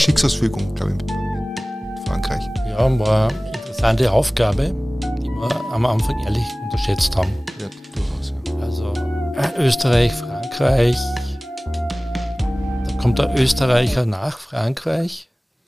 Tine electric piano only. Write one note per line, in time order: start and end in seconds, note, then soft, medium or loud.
0.08 0.87 G3 medium
0.08 0.16 A3 medium
0.08 0.89 F4 medium
0.12 0.91 A#3 medium
0.12 0.90 A4 medium
1.06 2.46 G3 medium
1.06 2.47 A#3 medium
1.06 2.48 F4 medium
1.11 2.49 A#4 medium
4.50 4.86 D3 medium
4.50 4.87 B3 medium
4.50 4.88 C#4 medium
4.55 4.89 A4 medium
4.99 6.40 B3 medium
4.99 6.41 C#4 medium
4.99 6.40 D4 medium
5.04 6.42 E4 medium
8.44 8.80 C#4 medium
8.44 8.81 D#4 medium
8.44 8.80 F4 medium
8.49 8.82 F#4 medium
8.93 10.34 C#4 medium
8.93 10.35 D#4 medium
8.93 10.33 F4 medium
8.98 10.36 F#4 medium
12.37 12.90 G3 medium
12.37 12.91 C4 medium
12.37 12.92 D4 medium
12.37 12.92 D#4 medium
12.42 12.93 A#4 medium
13.11 13.82 G3 medium
13.11 13.82 C4 medium
13.11 13.83 D4 medium
13.11 13.83 D#4 medium
13.16 13.84 A#4 medium
13.85 13.96 G3 medium
13.85 13.93 A3 medium
13.85 13.96 D4 medium
13.85 13.96 F4 medium
13.90 13.96 A#3 medium
13.90 13.96 A4 medium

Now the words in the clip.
Schicksalsfügung, glaube ich, mit, mit, mit, mit Frankreich. Ja, war eine interessante Aufgabe, die wir am Anfang ehrlich unterschätzt haben. Ja, durchaus, ja. Also äh, Österreich, Frankreich, da kommt der Österreicher nach Frankreich,